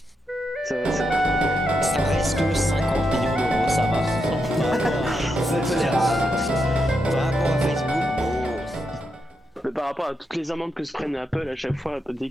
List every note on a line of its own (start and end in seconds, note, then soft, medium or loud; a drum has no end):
0.28 0.58 B4 medium
0.56 1.10 D5 medium
0.84 1.21 G1 medium
0.84 1.38 G2 medium
0.84 1.11 F#3 medium
0.84 1.12 B3 medium
0.84 0.98 D4 soft
0.84 1.12 D4 medium
0.84 0.98 G4 soft
0.84 0.99 B4 soft
0.84 0.99 F#5 medium
0.84 pandeiro medium
1.00 1.12 G4 medium
1.00 1.12 B4 medium
1.00 1.13 F#5 medium
1.00 pandeiro soft
1.10 1.68 F#5 loud
1.10 muted cavaquinho stroke soft
1.10 pandeiro medium
1.25 1.38 G1 medium
1.25 1.50 F#3 medium
1.25 1.50 B3 medium
1.25 1.50 D4 medium
1.25 1.41 G4 medium
1.25 1.40 B4 medium
1.25 1.40 F#5 medium
1.25 pandeiro medium
1.41 1.77 G1 medium
1.41 1.95 D3 medium
1.41 1.83 D4 soft
1.41 1.82 G4 soft
1.41 1.81 B4 medium
1.41 1.80 F#5 medium
1.41 pandeiro medium
1.56 1.96 F#3 medium
1.56 1.96 B3 medium
1.56 1.97 D4 medium
1.56 pandeiro soft
1.67 1.98 E5 loud
1.67 pandeiro medium
1.81 1.94 D2 medium
1.81 1.97 G4 medium
1.81 1.96 B4 medium
1.81 1.96 F#5 medium
1.81 pandeiro medium
1.97 2.34 G1 medium
1.97 2.51 G2 medium
1.97 2.22 E3 medium
1.97 2.22 C4 medium
1.97 2.11 D4 medium
1.97 2.22 D4 medium
1.97 2.12 G4 medium
1.97 2.12 C5 soft
1.97 2.38 D5 medium
1.97 2.11 E5 medium
1.97 pandeiro medium
2.13 2.24 G4 medium
2.13 2.25 C5 medium
2.13 2.24 E5 medium
2.13 pandeiro soft
2.24 2.42 E3 medium
2.24 2.42 C4 medium
2.24 2.42 D4 medium
2.24 muted cavaquinho stroke soft
2.24 pandeiro medium
2.36 2.51 G2 medium
2.36 2.67 G4 medium
2.36 2.52 C5 medium
2.36 2.66 C5 medium
2.36 2.66 E5 medium
2.36 pandeiro medium
2.52 2.90 G1 medium
2.52 3.08 G2 medium
2.52 2.92 E3 medium
2.52 2.92 C4 medium
2.52 2.92 D4 medium
2.52 2.81 C5 medium
2.52 pandeiro medium
2.69 2.81 G4 soft
2.69 2.81 C5 medium
2.69 2.81 E5 medium
2.69 pandeiro soft
2.79 2.95 D4 soft
2.79 2.95 G4 soft
2.79 2.94 C5 medium
2.79 3.37 E5 medium
2.79 2.93 E5 medium
2.79 pandeiro medium
2.94 3.07 G1 medium
2.94 3.47 G3 medium
2.94 3.48 C4 medium
2.94 3.48 E4 medium
2.94 3.09 G4 medium
2.94 3.09 C5 medium
2.94 3.08 E5 medium
2.94 pandeiro medium
3.10 3.46 A1 medium
3.10 3.64 A2 medium
3.10 3.23 G4 soft
3.10 3.24 C5 soft
3.10 3.24 E5 medium
3.10 3.24 A5 medium
3.10 pandeiro medium
3.26 3.37 C5 medium
3.26 3.37 E5 medium
3.26 3.38 A5 medium
3.26 pandeiro soft
3.36 3.92 F#5 loud
3.36 muted cavaquinho stroke soft
3.36 pandeiro medium
3.50 3.63 A1 medium
3.50 3.89 G3 medium
3.50 3.90 C4 medium
3.50 3.90 E4 medium
3.50 3.66 C5 medium
3.50 3.65 E5 medium
3.50 3.65 A5 medium
3.50 pandeiro medium
3.67 4.03 A1 medium
3.67 4.21 E3 medium
3.67 4.08 G4 medium
3.67 4.08 C5 soft
3.67 4.07 E5 medium
3.67 4.06 A5 medium
3.67 pandeiro medium
3.83 pandeiro soft
3.92 4.18 G3 soft
3.92 4.18 C4 medium
3.92 4.18 E4 medium
3.92 4.23 E5 medium
3.92 pandeiro medium
4.07 4.20 A1 medium
4.07 4.22 C5 medium
4.07 4.22 E5 medium
4.07 4.21 A5 medium
4.07 pandeiro medium
4.21 4.59 B1 medium
4.21 4.76 B2 medium
4.21 4.39 A3 medium
4.21 4.39 D#4 medium
4.21 4.36 D#4 soft
4.21 4.40 F#4 medium
4.21 4.36 A4 medium
4.21 4.37 B4 medium
4.21 4.63 D#5 medium
4.21 4.36 D#5 medium
4.21 pandeiro medium
4.37 4.49 A4 medium
4.37 4.49 B4 medium
4.37 4.50 D#5 medium
4.37 pandeiro soft
4.49 4.77 A3 medium
4.49 4.77 D#4 medium
4.49 4.77 F#4 medium
4.49 muted cavaquinho stroke soft
4.49 pandeiro medium
4.62 4.76 F#2 medium
4.62 4.92 A4 medium
4.62 5.06 B4 medium
4.62 4.92 B4 medium
4.62 4.91 D#5 medium
4.62 pandeiro medium
4.78 5.16 B1 medium
4.78 5.32 F#3 medium
4.78 pandeiro medium
4.93 5.17 A3 medium
4.93 5.17 D#4 medium
4.93 5.18 F#4 medium
4.93 5.05 A4 medium
4.93 5.06 B4 soft
4.93 5.06 D#5 medium
4.93 pandeiro soft
5.05 5.19 D#4 soft
5.05 5.18 A4 soft
5.05 5.18 B4 soft
5.05 5.17 D#5 medium
5.05 pandeiro medium
5.18 5.33 B1 medium
5.18 5.49 G3 medium
5.18 5.49 D4 medium
5.18 5.50 F4 medium
5.18 5.34 A4 medium
5.18 5.33 B4 medium
5.18 5.33 D#5 medium
5.18 pandeiro medium
5.34 5.72 B1 medium
5.34 5.89 B2 medium
5.34 5.48 D4 soft
5.34 5.49 G4 soft
5.34 5.49 B4 soft
5.34 5.48 F5 medium
5.34 pandeiro medium
5.49 5.60 G3 medium
5.49 5.60 D4 medium
5.49 5.60 F4 medium
5.49 5.61 G4 medium
5.49 5.62 B4 medium
5.49 5.62 F5 medium
5.49 pandeiro soft
5.62 5.80 G3 medium
5.62 5.80 D4 soft
5.62 5.80 F4 medium
5.62 muted cavaquinho stroke soft
5.62 pandeiro medium
5.75 5.89 B1 medium
5.75 5.90 G4 medium
5.75 5.90 B4 medium
5.75 5.90 F5 medium
5.75 pandeiro medium
5.91 6.28 B1 medium
5.91 6.45 B2 medium
5.91 6.18 G3 medium
5.91 6.33 D4 soft
5.91 6.19 D4 medium
5.91 6.19 F4 medium
5.91 6.32 G4 soft
5.91 6.31 B4 medium
5.91 6.30 F5 medium
5.91 6.09 G5 medium
5.91 pandeiro medium
6.07 6.20 F5 loud
6.07 pandeiro soft
6.20 6.47 F5 medium
6.20 pandeiro medium
6.32 6.45 D2 medium
6.32 6.85 G3 medium
6.32 6.85 B3 medium
6.32 6.85 E4 medium
6.32 6.46 G4 medium
6.32 6.46 B4 medium
6.32 6.46 F5 medium
6.32 pandeiro medium
6.48 6.84 C2 medium
6.48 7.02 C3 medium
6.48 6.61 G4 soft
6.48 6.62 B4 medium
6.48 6.62 C5 medium
6.48 6.88 E5 medium
6.48 6.62 E5 medium
6.48 pandeiro medium
6.63 6.75 B4 medium
6.63 6.75 C5 medium
6.63 6.75 E5 medium
6.63 pandeiro soft
6.75 muted cavaquinho stroke soft
6.75 pandeiro medium
6.88 7.01 G2 medium
6.88 7.17 B4 medium
6.88 6.95 C5 medium
6.88 7.18 C5 medium
6.88 7.17 E5 medium
6.88 pandeiro medium
7.04 7.40 C2 medium
7.04 7.58 G2 medium
7.04 7.43 G3 medium
7.04 7.43 B3 medium
7.04 7.43 E4 medium
7.04 7.34 B4 medium
7.04 pandeiro medium
7.19 7.32 B4 medium
7.19 7.31 C5 medium
7.19 7.32 E5 medium
7.19 pandeiro soft
7.32 7.45 G4 soft
7.32 7.45 B4 soft
7.32 7.45 C5 medium
7.32 7.87 D5 medium
7.32 7.43 E5 medium
7.32 pandeiro medium
7.44 7.58 C2 medium
7.44 7.70 F#3 medium
7.44 7.70 A3 medium
7.44 7.70 D4 medium
7.44 7.59 B4 medium
7.44 7.60 C5 medium
7.44 7.59 E5 medium
7.44 pandeiro medium
7.60 7.97 D2 medium
7.60 8.14 D3 medium
7.60 7.74 D4 medium
7.60 7.74 A4 soft
7.60 7.74 D5 soft
7.60 7.75 F#5 medium
7.60 pandeiro medium
7.76 7.87 A4 medium
7.76 7.87 D5 medium
7.76 7.87 F#5 medium
7.76 pandeiro soft
7.88 8.46 F#5 loud
7.88 muted cavaquinho stroke soft
7.88 pandeiro medium
8.00 8.14 D2 medium
8.00 8.25 F#3 medium
8.00 8.26 A3 medium
8.00 8.26 D4 medium
8.00 8.16 A4 medium
8.00 8.16 D5 medium
8.00 8.15 F#5 medium
8.00 pandeiro medium
8.17 8.53 D2 medium
8.17 8.70 A2 medium
8.17 8.58 D4 medium
8.17 8.58 A4 soft
8.17 8.57 D5 medium
8.17 8.56 F#5 medium
8.17 pandeiro medium
8.32 8.83 F#3 medium
8.32 8.83 A3 medium
8.32 8.83 D4 medium
8.32 pandeiro soft
8.45 8.75 D5 medium
8.45 pandeiro medium
8.57 8.70 A1 medium
8.57 8.72 A4 medium
8.57 8.72 D5 medium
8.57 8.71 F#5 medium
8.57 pandeiro medium
8.73 8.97 A1 medium
8.73 9.27 D3 medium
8.73 8.86 D4 medium
8.73 8.87 A4 soft
8.73 8.87 D5 medium
8.73 9.13 E5 medium
8.73 8.87 F#5 medium
8.73 pandeiro medium
8.88 9.00 A4 medium
8.88 9.00 D5 medium
8.88 9.00 F#5 medium
8.88 pandeiro soft
9.00 9.26 F#2 medium
9.00 9.18 F#3 medium
9.00 9.18 A3 medium
9.00 9.18 D4 medium
9.00 muted cavaquinho stroke soft
9.00 pandeiro medium
9.13 9.42 A4 medium
9.13 9.42 D5 medium
9.13 9.41 F#5 medium
9.13 9.54 F#5 medium
9.13 pandeiro medium
9.29 9.55 E2 medium
9.29 9.83 A2 medium
9.29 9.56 F#3 medium
9.29 9.56 A3 medium
9.29 9.57 D4 medium
9.29 pandeiro medium
9.44 9.56 A4 medium
9.44 9.56 D5 medium
9.44 9.57 F#5 medium
9.44 pandeiro soft
9.56 9.82 D2 medium
9.56 9.70 D4 soft
9.56 9.70 A4 soft
9.56 9.69 D5 soft
9.56 pandeiro medium
9.69 9.80 F#3 medium
9.69 9.81 A3 medium
9.69 9.81 D4 medium
9.69 9.84 A4 medium
9.69 9.84 D5 medium
9.69 9.83 F#5 medium
9.69 pandeiro medium